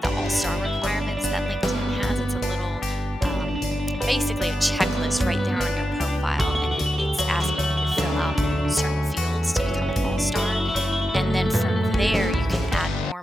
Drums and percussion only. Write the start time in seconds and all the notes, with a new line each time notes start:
0.05 kick, crash
0.44 closed hi-hat
0.84 closed hi-hat
1.24 closed hi-hat
1.63 snare, closed hi-hat
2.03 kick, closed hi-hat
2.42 closed hi-hat
2.83 closed hi-hat
3.22 kick, closed hi-hat
3.62 closed hi-hat
4.02 closed hi-hat
4.42 closed hi-hat
4.81 snare, closed hi-hat
5.21 kick, closed hi-hat
5.61 closed hi-hat
6.01 closed hi-hat
6.40 kick, closed hi-hat
6.79 closed hi-hat
7.19 closed hi-hat
7.39 snare
7.59 closed hi-hat
7.98 snare, closed hi-hat
8.38 kick, closed hi-hat
8.77 closed hi-hat
9.17 closed hi-hat
9.56 kick, closed hi-hat
9.96 kick, closed hi-hat
10.36 closed hi-hat
10.76 closed hi-hat
11.15 high tom
11.54 mid tom
11.94 kick
12.14 snare
12.34 floor tom
12.53 snare
12.72 kick, snare, crash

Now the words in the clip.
the all star requirements that LinkedIn has. It's a little, um, basically, a checklist right there on your profile, and it, it's asking you to fill out certain fields to become an all star. And then from there, you can add more